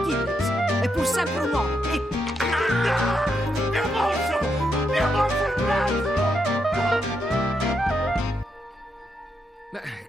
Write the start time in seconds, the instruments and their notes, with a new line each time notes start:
Already playing: upright bass C2
0.00 clarinet G4
0.09 steel-string acoustic guitar C3 G3 A#3 E4 G4, clarinet A#4
0.27 steel-string acoustic guitar A#3 E4 G4, clarinet D5
0.39 upright bass G2, steel-string acoustic guitar C3 G3 A#3 E4 G4, clarinet E5
0.58 clarinet F5
0.67 steel-string acoustic guitar C3 G3 A#3 E4 G4, clarinet D5
0.85 clarinet B4
0.96 upright bass F2, steel-string acoustic guitar F3 C4 D#4 G#4, clarinet C5
1.13 clarinet A#4
1.26 steel-string acoustic guitar F3 C4 D#4 G#4, clarinet C5
1.36 clarinet D5
1.42 steel-string acoustic guitar C4 D#4 G#4, clarinet A#4
1.53 upright bass C2, steel-string acoustic guitar F3 C4 D#4 G#4, clarinet G#4
1.83 steel-string acoustic guitar F3 C4 D#4 G#4
2.11 upright bass D#2, steel-string acoustic guitar D#3 A#3 C#4 G4 A#4
2.40 steel-string acoustic guitar D#3 A#3 C#4 G4 A#4
2.56 steel-string acoustic guitar C#4 G4 A#4, clarinet A4
2.69 upright bass A#1, steel-string acoustic guitar D#3 A#3 C#4 G4 A#4, clarinet A#4
2.89 clarinet C5
2.98 steel-string acoustic guitar D#3 A#3 C#4 G4 A#4, clarinet C#5
3.17 clarinet D5
3.26 upright bass G#1, steel-string acoustic guitar D#3 G3 C4 D#4 G#4, clarinet C5
3.45 clarinet D#4
3.56 steel-string acoustic guitar D#3 G3 C4 D#4 G#4, clarinet G4
3.73 steel-string acoustic guitar C4 D#4 G#4, clarinet A#4
3.84 upright bass D#2, steel-string acoustic guitar D#3 G3 C4 D#4 G#4, clarinet C5
4.04 clarinet D5
4.14 steel-string acoustic guitar D#3 G3 C4 D#4 G#4, clarinet F5
4.32 clarinet D5
4.41 upright bass D2, steel-string acoustic guitar D3 F3 C4 D4 G#4, clarinet C5
4.60 clarinet E4
4.72 steel-string acoustic guitar D3 F3 C4 D4 G#4, clarinet G#4
4.88 steel-string acoustic guitar C4 D4 G#4, clarinet C5
4.99 upright bass G1, steel-string acoustic guitar D3 F3 B3 D4 G4, clarinet B4
5.17 clarinet C5
5.29 steel-string acoustic guitar D3 F3 B3 D4 G4, clarinet D5
5.47 clarinet B4
5.57 upright bass C2, steel-string acoustic guitar C3 G3 A#3 D#4 G4, clarinet C5
5.69 clarinet D5
5.80 clarinet C5
5.87 steel-string acoustic guitar C3 G3 A#3 D#4 G4, clarinet A#4
6.04 steel-string acoustic guitar A#3 D#4 G4, clarinet D5
6.16 upright bass G2, steel-string acoustic guitar C3 G3 A#3 D#4 G4, clarinet D#5
6.34 clarinet F5
6.45 steel-string acoustic guitar C3 G3 A#3 D#4 G4, clarinet D5
6.64 clarinet D#5
6.72 upright bass G1, steel-string acoustic guitar C#3 F3 A#3 F4 G4, clarinet F5
6.92 clarinet A#4
7.02 steel-string acoustic guitar C#3 F3 A#3 F4 G4
7.20 steel-string acoustic guitar A#3 F4 G4, clarinet E5
7.30 upright bass C2, steel-string acoustic guitar C3 G3 A#3 E4 G4
7.61 steel-string acoustic guitar C3 G3 A#3 E4 G4, clarinet F5
7.78 clarinet G5
7.86 upright bass F1, steel-string acoustic guitar F3 C4 D#4 G#4
7.91 clarinet D#5
8.07 clarinet F5
8.15 upright bass G#1, steel-string acoustic guitar F3 C4 D#4
8.20 steel-string acoustic guitar G#4